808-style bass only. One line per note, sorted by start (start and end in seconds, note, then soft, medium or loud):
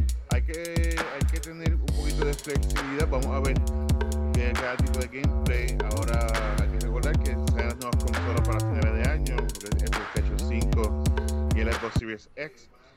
1.88 2.31 G1 loud
2.55 2.77 G1 loud
3.00 3.24 G1 loud
3.23 3.44 D2 loud
3.45 3.56 G1 loud
3.56 3.88 D2 loud
3.90 4.33 D2 loud
4.35 4.56 D2 loud
4.79 5.01 D2 loud
5.24 5.46 D2 loud
5.46 5.93 G1 loud
5.91 6.04 G2 loud
6.02 6.13 G1 loud
6.14 6.57 G1 loud
6.58 7.01 G1 loud
7.03 7.14 G1 loud
7.14 7.47 D2 loud
7.48 7.69 D2 loud
7.93 8.17 D2 loud
8.15 8.36 F2 loud
8.38 8.73 A2 loud
8.71 8.82 D#2 loud
8.82 9.04 D2 loud
9.05 9.48 G1 loud
9.72 9.93 G1 loud
10.17 10.40 G1 loud
10.39 10.60 D2 loud
10.61 10.72 G1 loud
10.73 11.05 D2 loud
11.06 11.49 D2 loud
11.51 11.72 D2 loud
11.96 11.99 D2 loud